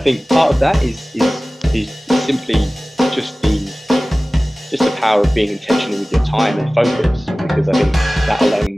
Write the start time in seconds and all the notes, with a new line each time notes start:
0.07 open hi-hat
0.29 snare, open hi-hat
0.51 kick, open hi-hat
0.74 kick, open hi-hat
0.97 open hi-hat
1.19 snare, open hi-hat
1.42 open hi-hat
1.64 kick, open hi-hat
1.87 open hi-hat
2.09 snare, open hi-hat
2.32 open hi-hat
2.53 kick, open hi-hat
2.76 open hi-hat
2.98 snare, open hi-hat
3.20 open hi-hat
3.43 kick, open hi-hat
3.66 open hi-hat
3.88 snare, open hi-hat
4.11 kick, open hi-hat
4.33 kick, open hi-hat
4.56 open hi-hat
4.79 snare, open hi-hat
5.01 open hi-hat
5.24 kick, open hi-hat
5.47 open hi-hat
5.68 snare, open hi-hat
5.91 open hi-hat
6.14 kick, high tom
6.38 snare
6.48 high tom
6.60 mid tom
6.83 snare
6.93 mid tom
7.04 kick, mid tom
7.28 mid tom
7.39 mid tom
7.49 floor tom
7.73 snare
7.83 kick
7.94 kick, crash
8.16 kick, open hi-hat
8.39 snare, open hi-hat
8.61 kick, open hi-hat